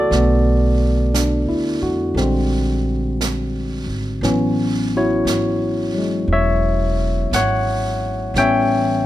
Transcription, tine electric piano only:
Already playing: C#3 E3 F#3 A3 B3 E4 F#4 A4 C#5 D5
0.09 D3 A3
0.14 B3
1.14 D4
1.49 E4
1.83 F#4
2.16 D3 G3 G#3 C4
4.23 E3 F#3 B3 C#4
4.97 E4 F#4 C#5
5.95 F#3 G#3
6.33 C#5 E5
7.34 C#5 F#5
8.36 E3 G3 B3 C#4 C#5 E5 G5

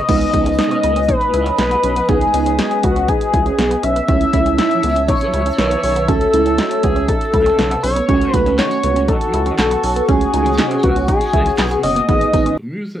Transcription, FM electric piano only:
0.09 G#3 B3 D#4
0.34 G#3 B3 D#4
0.59 G#3 B3 D#4
2.09 G#3 B3 D#4
2.34 G#3 B3 D#4
2.59 G#3 B3 F#4
4.09 A3 C#4 E4
4.34 A3 C#4 E4
4.59 A3 C#4 E4
6.08 A3 C#4 F#4
6.33 A3 C#4 E4
6.59 A3 C#4 F#4
8.09 A3 C#4 F#4
8.34 A3 C#4 F#4
8.59 A3 C#4 F#4
10.09 A3 C#4 F#4
10.34 A3 C#4 F#4
10.59 A3 C#4 F#4
12.08 B3 D#4 G#4
12.34 B3 D#4 G#4

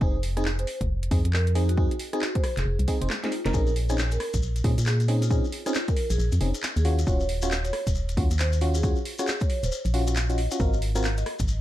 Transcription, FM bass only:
0.01 F1
0.81 F1
1.11 F2
1.25 F2
2.57 F1
2.66 F1
2.79 C2
3.01 F1
3.46 F1
3.54 A#1
4.34 A#1
4.64 A#2
4.78 A#2
6.10 A#1
6.18 A#1
6.32 F2
6.41 F1
6.76 D#2
7.07 D#1
7.87 D#1
8.17 D#2
8.31 D#2
9.63 D#1
9.85 A#1
10.60 G#1
11.40 G#1

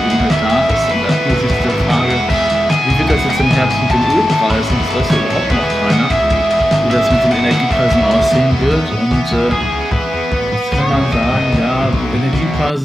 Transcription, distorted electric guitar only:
Already playing: B3 E4
0.10 E4 G#4
0.50 E4 G#4
0.69 B3 E4 A4
1.10 B3 E4 A4
1.31 E4 A4
1.51 B3 E4 A4
1.71 E4 A4
2.10 E4 A4
2.31 B3 E4 G#4
2.70 B3 E4 G#4
2.90 E4 G#4
3.10 B3 E4 G#4
3.29 E4 G#4
3.70 E4 G#4
3.90 B3 E4 A4
4.30 B3 E4 A4
4.51 E4 A4
4.71 B3 E4 A4
4.90 E4 A4
5.30 E4 A4
5.50 B3 E4 G#4
5.90 B3 E4 G#4
6.09 E4 G#4
6.30 B3 E4 G#4
6.50 E4 G#4
6.90 E4 G#4
7.11 B3 E4 A4
7.50 B3 E4 A4
7.70 E4 A4
7.91 F#3 B3 E4
8.11 B3 E4
8.51 B3 E4
8.72 B3
8.92 B3
9.12 B3
9.32 E4
9.51 G#4
9.72 B3
9.93 E4
10.12 B3
10.32 B3
10.52 B3
10.72 B3
10.93 E4
11.12 A4
11.32 B3
11.52 E4
11.72 F#3
11.93 F#3
12.14 F#3
12.33 F#3
12.54 B3

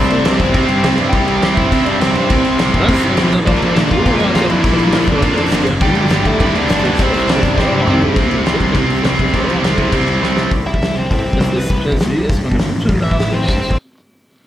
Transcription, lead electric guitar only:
Already playing: D4 D5
0.37 C4 C5
1.10 G4 G5
1.55 E4 E5
1.85 D4 D5
2.00 C4 C5
2.16 C4 C5
3.46 D4 D5
3.91 F4 F5
4.35 F4 F5
4.49 E4 E5
5.09 D4 D5
5.81 G4 G5
6.27 E4 E5
6.56 D4 D5
6.87 D4 D5
7.02 C4 C5
7.30 D4 D5
7.59 C4 C5
10.67 E4 E5
10.95 C4 C5
11.10 C4 C5
11.56 B3 B4
13.04 E4 E5
13.32 C4 C5
13.46 C4 C5

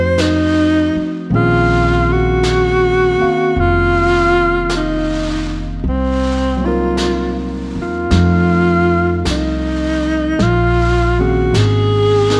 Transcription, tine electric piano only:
Already playing: F3 A3 C4 D#4 F#4
1.30 D#3 A#3 C4 C#4
1.35 G#4
3.19 A#3 C4 F5
6.57 F#3 A#3
6.62 C4 D#4
6.68 A#4
8.11 F3 A3 C4 D#4 A4
11.19 D#3 A#3 C4 C#4 G#4
12.30 C4 D#4 A#4

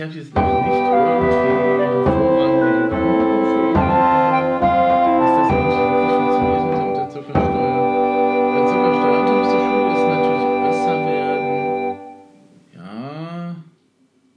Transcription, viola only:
0.37 G4
2.07 E4
2.91 E4
3.75 F4
4.62 F4
5.06 E4
5.49 D4
7.35 D4

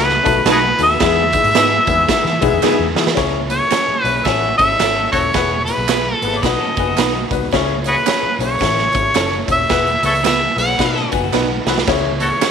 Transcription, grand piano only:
Already playing: A3 B3 D#4 F#4 A4
0.23 A3 B3 D#4 F#4 A4
0.46 A3 B3 D#4 F#4 A4
0.79 A3 B3 D#4 F#4 A4
1.01 G#3 B3 D#4 E4 G#4
1.34 G#3 B3 D#4 E4 G#4
1.56 G#3 B3 D#4 E4 G#4
1.88 G#3 B3 D#4 E4 G#4
2.08 G#3 B3 D#4 E4 G#4
2.41 G#3 B3 D#4 E4 G#4
2.62 G#3 B3 D#4 E4 G#4
2.95 G#3 B3 D#4 E4 G#4
3.15 C#4 E4 G#4 C#5
3.49 C#4 E4 G#4 C#5
3.72 C#4 E4 G#4 C#5
4.04 C#4 E4 G#4 C#5
4.26 C#4 E4 A4 C#5
4.59 C#4 E4 A4 C#5
4.80 C#4 E4 A4 C#5
5.12 C#4 E4 A4 C#5
5.34 B3 E4 G#4 B4
5.69 B3 E4 G#4 B4
5.89 B3 E4 G#4 B4
6.23 B3 E4 G#4 B4
6.44 B3 D#4 F#4 B4
6.78 B3 D#4 F#4 B4
6.98 B3 D#4 F#4 B4
7.31 B3 D#4 F#4 B4
7.53 C#4 E4 G#4 C#5
7.85 C#4 E4 G#4 C#5
8.06 C#4 E4 G#4 C#5
8.40 C#4 E4 G#4 C#5
8.61 C#4 E4 A4 C#5
8.94 C#4 E4 A4 C#5
9.15 C#4 E4 A4 C#5
9.48 C#4 E4 A4 C#5
9.69 B3 E4 G#4 B4
10.03 B3 E4 G#4 B4
10.24 B3 E4 G#4 B4
10.56 B3 E4 G#4 B4
10.79 B3 D#4 F#4 B4
11.11 B3 D#4 F#4 B4
11.33 B3 D#4 F#4 B4
11.66 B3 D#4 F#4 B4
11.87 C#4 E4 G#4 C#5
12.20 C#4 E4 G#4 C#5
12.41 C#4 E4 G#4 C#5

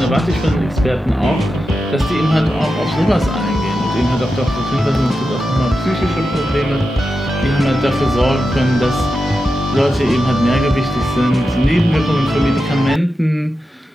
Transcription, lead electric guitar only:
2.02 D5
2.31 E5
2.61 C5
2.92 A4
3.22 B4
3.28 C5
3.37 B4
4.47 D5
4.78 E5
5.10 C5
5.40 D5
5.71 E5
6.99 F#5
7.29 G5
7.61 E5
7.91 D5
8.23 E5
8.52 G5
8.83 D5
9.14 B4
9.45 D5
9.75 E5
10.07 D5
11.95 D5
12.28 E5
12.60 C5
12.89 A4

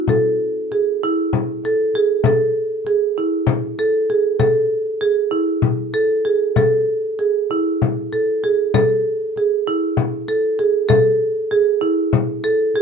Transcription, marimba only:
0.09 A4
0.72 G#4
1.03 E4
1.65 A4
1.95 G#4
2.26 A4
2.87 G#4
3.18 E4
3.79 A4
4.10 G#4
4.40 A4
5.01 G#4
5.31 E4
5.94 A4
6.25 G#4
6.57 A4
7.19 G#4
7.51 E4
8.13 A4
8.44 G#4
8.74 A4
9.37 G#4
9.67 E4
10.28 A4
10.59 G#4
10.89 A4
11.51 G#4
11.81 E4
12.44 A4
12.76 G#4

